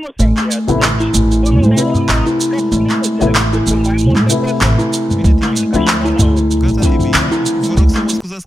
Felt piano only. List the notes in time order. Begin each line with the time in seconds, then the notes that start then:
0.67 C3 A3 B3 E4
1.75 C3 E4 B4
3.20 C3 A3 B3 E4
4.28 C3 A3 B4
4.32 E4
5.73 D3 F3 C4 E4
6.80 D3 F3 C4 E4